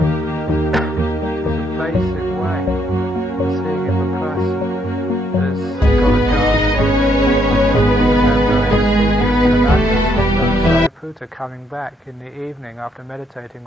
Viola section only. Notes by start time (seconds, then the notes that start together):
0.01 A#3 G4
0.25 A#3 G4
0.49 A#3 G4
0.74 A#3 G4
0.98 A#3 G4
1.21 A#3 G4
1.46 A#3 G4
1.70 A#3 G4
1.94 A#3 F#4
2.19 A#3 F#4
2.42 A#3 F#4
2.67 A#3 F#4
2.92 A#3 F#4
3.16 A#3 F#4
3.39 A#3 F#4
3.64 A#3 F#4
3.88 A#3 F#4
4.13 A#3 F#4
4.36 A#3 F#4
4.61 A#3 F#4
4.85 A#3 F#4
5.09 A#3 F#4
5.33 A#3 F#4
5.57 A#3 F#4
5.81 G#4 B4
6.06 F#4
6.30 G#4
6.54 D#4
6.78 G#4
7.27 G#4
7.51 D#4
7.75 G#4
7.99 F#4
8.23 G#4
8.47 D#4
8.72 G#4
9.20 G#4
9.44 D#4
9.68 G4 B4
9.93 F#4
10.17 G4
10.41 E4
10.66 G4